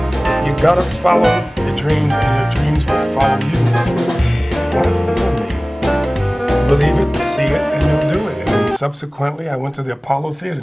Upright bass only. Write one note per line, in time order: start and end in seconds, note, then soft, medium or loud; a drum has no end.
0.00 0.24 C2 medium
0.25 0.57 A1 medium
0.58 0.90 C2 medium
0.91 1.23 D2 medium
1.23 1.43 A1 medium
1.45 muted upright bass stroke soft
1.57 1.76 G1 medium
1.78 muted upright bass stroke soft
1.90 2.21 G#1 medium
2.22 2.54 A#1 medium
2.55 2.74 D2 medium
2.75 muted upright bass stroke soft
2.87 3.19 F2 medium
3.20 3.52 G#2 medium
3.54 3.85 A#2 medium
3.85 4.18 C3 medium
4.19 4.38 A#2 medium
4.40 muted upright bass stroke soft
4.51 4.83 D#2 medium
4.84 5.16 F2 medium
5.17 5.36 C2 medium
5.50 5.81 D2 medium
5.82 6.15 C2 medium
6.15 6.35 G1 medium
6.35 muted upright bass stroke soft
6.48 6.81 B1 medium
6.81 7.14 C2 medium
7.14 7.46 D#2 medium
7.47 7.79 D2 medium
7.80 8.00 D#2 medium
8.00 muted upright bass stroke soft
8.13 8.45 F2 medium
8.46 8.65 G#2 medium
8.67 muted upright bass stroke soft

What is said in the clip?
you gotta follow your dreams and your dreams will follow you. What? What does that mean? Believe it, see it, and you'll do it. And subsequently, I went to the Apollo Theater.